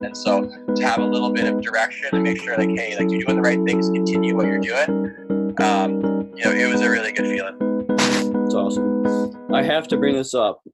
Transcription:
tine electric piano
0.26 G#3 B3 D#4 B4
0.68 G#3 B3 D#4 B4
0.97 G#3 B3 D#4 B4
1.42 G#3 B3 D#4 B4
2.12 F#3 C#4 E4 A4
2.57 F#3 C#4 E4 A4
2.99 F#3 C#4 E4 A4
3.28 F#3 C#4 E4 A4
3.73 F#3 C#4 E4 A4
4.14 F#3 C#4 E4 A4
4.43 G3 C#4 D#4 A#4
4.88 G3 C#4 D#4 A#4
5.30 G3 C#4 D#4 A#4
5.59 G3 C#4 D#4 A#4
6.03 G3 C#4 D#4 A#4
6.45 G#3 B3 D#4 B4
6.74 G#3 B3 D#4 B4
7.19 G#3 B3 D#4 B4
7.61 G#3 B3 D#4 B4
7.89 G#3 B3 D#4 B4
8.34 G#3 B3 D#4 B4
8.76 G#3 B3 D#4 B4
9.05 G#3 B3 D#4 B4
9.49 G#3 B3 D#4 B4
9.91 G#3 B3 D#4 B4

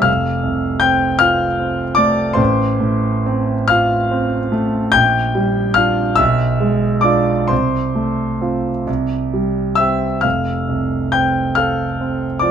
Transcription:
grand piano
0.02 F1 F5 F6
0.43 C2
0.80 C4 G5 G6
1.19 F4 F5 F6
1.59 C4
1.95 A3 D5 D6
2.33 A1 C5 C6
2.80 A2
3.26 C4
3.68 F4 F5 F6
4.11 C4
4.52 A3
4.92 A#1 G5 G6
5.35 G3
5.74 D4 F4 F5 F6
6.16 B1 E5 E6
6.60 G#3
7.01 D4 F4 D5 D6
7.48 C2 C5 C6
7.95 A3
8.41 C4 F4
8.87 C2
9.33 G3
9.75 C4 E5 E6
9.80 G4
10.21 F1 F5 F6
10.69 C2
11.12 C4 G5 G6
11.55 A4 F5 F6
12.01 C4
12.39 F3 D5 D6

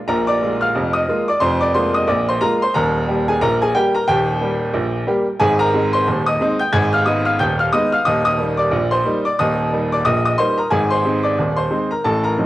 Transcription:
grand piano
0.08 A#1 A#2 A#4 A#5
0.27 D5 D6
0.42 G#3 A#3 F4
0.61 F5 F6
0.75 F1 F2
0.93 D#5 D#6
1.08 G#3 A#3 F4
1.28 D5 D6
1.40 F1 F2 C5 C6
1.61 D5 D6
1.74 G#3 A#3 F4 C5 C6
1.94 D#5 D#6
2.08 A#1 A#2 D5 D6
2.29 C5 C6
2.41 G#3 A#3 F4 A#4 A#5
2.62 C5 C6
2.74 D#1 D#2 A#4 A#5
3.08 G3 A#3 G4
3.28 G#4 G#5
3.41 A#1 A#2 A#4 A#5
3.62 G#4 G#5
3.75 G3 A#3 G4 G5
3.94 A#4 A#5
4.08 D#1 D#2 G4 G5
4.41 G3 A#3 G4
4.73 A#1 A#2
5.07 G3 A#3 G4
5.40 G#1 G#2 G#4 G#5
5.59 A#4 A#5
5.74 G#3 C4 D#4
5.93 C5 C6
6.07 D#1 D#2
6.26 D#5 D#6
6.41 G#3 C4 D#4
6.59 G5 G6
6.73 G#1 G#2 G#5 G#6
6.93 F5 F6
7.06 G#3 B3 D#4 D#5 D#6
7.25 F5 F6
7.39 D#1 D#2 G5 G6
7.59 F5 F6
7.73 G#3 B3 D#4 D#5 D#6
7.92 F5 F6
8.05 D#1 D#2 D#5 D#6
8.25 D#5 D#6
8.39 G3 A#3 D#4
8.57 D5 D6
8.71 A#1 A#2
8.91 C5 C6
9.05 G3 A#3 D#4
9.25 D5 D6
9.39 D#1 D#2 D#5 D#6
9.73 G3 A#3 D#4
9.92 D5 D6
10.05 A#1 A#2 D#5 D#6
10.25 D#5 D#6
10.38 G3 A#3 D#4 C5 C6
10.58 A#4 A#5
10.70 G#1 G#2 G#4 G#5
10.90 C5 C6
11.05 G#3 C4 D#4
11.23 D5 D6
11.39 D#1 D#2
11.56 C5 C6
11.71 G#3 C4 D#4
11.91 A#4 A#5
12.04 A1 A2 A4 A5
12.24 A#4 A#5
12.38 F#3 C4 D#4

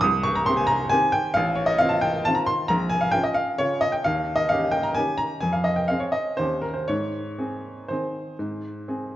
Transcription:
upright piano
0.01 C2 D#6
0.23 C#6
0.36 A#5
0.46 C4 G4 C6
0.57 G#5
0.67 A#5
0.89 D#3 C4 G4 G#5
1.12 G5
1.34 A1 F5
1.55 C#5
1.66 D#5
1.78 C4 F4 F5
1.89 A5
2.01 G5
2.25 D#3 C4 F4 A5
2.35 A#5
2.46 C6
2.68 A#1 A#5
2.89 G#5
3.01 F5
3.11 C#4 F4 G5
3.24 D#5
3.34 F5
3.58 C#3 C#4 F4 C#5
3.81 D#5
3.92 G5
4.04 D#2 F5
4.36 D#5
4.49 C#4 G4 F5
4.71 G5
4.83 A#5
4.95 D#3 C#4 G4 G#5
5.18 A#5
5.41 F2 G#5
5.53 F5
5.64 D#5
5.76 G5
5.88 C4 G#4 F5
6.00 C#5
6.12 D#5
6.37 D#2 D#3 C#4 G4 C5
6.62 A#4
6.74 C5
6.88 G#2 C#5
7.38 C4 G#4
7.88 D#3 C4 G#4 C5
8.39 G#2
8.88 C4 G#4

